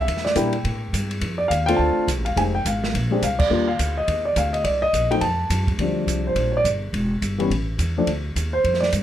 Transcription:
0.00 E5
0.08 E2, kick, ride
0.17 snare
0.25 D5, snare
0.35 A#2 G3 A#3 D4 E4 G5, kick, hi-hat pedal, ride
0.53 ride
0.64 A2, kick, ride
0.93 G2, kick, hi-hat pedal, ride
1.11 ride
1.21 F2, kick, ride
1.38 D5
1.48 D#2 F5, kick, hi-hat pedal, ride
1.66 A3 C4 D4 F4 G5, ride
1.76 D2 A5, kick
2.08 C2, kick, hi-hat pedal, ride
2.18 A1
2.25 F1 F5, ride
2.36 F1 G#3 C4 D#4 G4 G#5, kick, ride
2.55 G5
2.65 G#1 F5, kick, hi-hat pedal, ride
2.84 snare
2.94 A#1, kick, ride
3.11 G#3 C4 D4 G4
3.22 C2 F5, kick, hi-hat pedal, ride
3.39 D5, kick, crash
3.50 D#2 G3 A#3 D4 F4
3.68 F5
3.79 D2, kick, hi-hat pedal, ride
3.97 D#5
4.07 D#2, kick, ride
4.25 D5
4.36 D2 F5, kick, hi-hat pedal, ride
4.53 D#5, ride
4.64 C2 D5, kick, ride
4.82 D#5
4.93 A#1, kick, hi-hat pedal, ride
5.11 F#3 A3 C4 D#4 G5, ride
5.21 F2 A5, kick, ride
5.50 F#2, kick, hi-hat pedal, ride
5.67 kick, ride
5.78 D2 F3 G3 C4 D4, kick, ride
6.07 C2, kick, hi-hat pedal, ride
6.27 C5
6.35 A#1, kick, ride
6.57 D5
6.64 G1, kick, hi-hat pedal, ride
6.93 E1, kick, ride
7.21 G1, kick, hi-hat pedal, ride
7.38 E3 G3 B3 C#4, ride
7.50 A1, kick, ride
7.78 E2, kick, hi-hat pedal, ride
7.97 F3 A3 C4 D4
8.07 D2, kick, ride
8.36 D#2, kick, hi-hat pedal, ride
8.53 C5
8.64 F2, kick, ride
8.74 snare
8.80 D5, snare
8.92 G2, kick, hi-hat pedal, ride

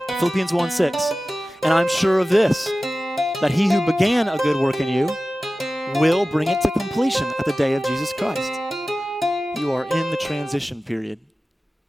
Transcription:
0.09 B3
0.26 G4
0.59 B3
0.93 D4
1.11 B4
1.28 G4
1.63 C5
1.97 G4
2.32 C5
2.66 G#4
2.83 C4
3.17 F4
3.35 G#4
3.70 F4
4.05 G4
4.39 C5
4.73 G4
5.08 C5
5.43 G#4
5.60 C4
5.95 F4
6.12 G#4
6.46 F4
6.80 G4
7.15 C5
7.49 G4
7.84 C5
8.18 G#4
8.36 C4
8.71 F4
8.88 G#4
9.22 F4
9.56 G4
9.91 C5
10.25 G4

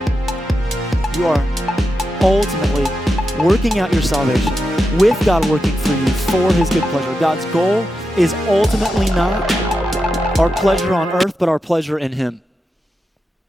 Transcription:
Already playing: C4
0.07 A#2 F3 A#4, kick
0.28 closed hi-hat, low woodblock
0.50 kick
0.71 closed hi-hat
0.93 kick
1.04 closed hi-hat, low woodblock
1.14 closed hi-hat
1.35 kick
1.57 closed hi-hat
1.68 low woodblock
1.78 F2 C4 G#4, kick, snare
2.00 closed hi-hat, low woodblock
2.21 kick, snare
2.43 closed hi-hat
2.64 kick, snare
2.76 closed hi-hat
2.85 closed hi-hat, low woodblock
3.07 kick, snare
3.18 low woodblock
3.28 closed hi-hat
3.40 low woodblock
3.50 C3 G3 D#4 A#4, kick, snare
3.71 closed hi-hat, low woodblock
3.93 kick, snare
4.14 closed hi-hat
4.35 kick, snare
4.47 closed hi-hat, low woodblock
4.57 closed hi-hat
4.78 kick, snare
5.00 closed hi-hat
5.11 low woodblock
5.21 F2 F3 C4 G#4, kick, snare
5.43 snare, closed hi-hat, low woodblock
5.64 kick, snare
5.85 snare, closed hi-hat
6.07 kick, snare
6.18 closed hi-hat
6.28 snare, closed hi-hat, low woodblock
6.50 kick, snare
6.61 low woodblock
6.71 snare, closed hi-hat
6.83 low woodblock
6.93 A#2 A#4
7.78 D#2 D#3 A#3 G#4
8.64 F1 F3 F4 G#4 C5, kick, closed hi-hat, crash
8.85 closed hi-hat, low woodblock
8.97 kick
9.07 F1, closed hi-hat
9.50 G#1, snare, clap, closed hi-hat
9.71 closed hi-hat, low woodblock
9.93 F1, closed hi-hat
10.04 low woodblock
10.14 closed hi-hat
10.26 low woodblock
10.35 F1, kick, closed hi-hat
10.57 closed hi-hat, low woodblock
10.78 closed hi-hat

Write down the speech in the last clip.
You are ultimately working out your salvation with God working through you for his good pleasure. God's goal is ultimately not our pleasure on earth, but our pleasure in him.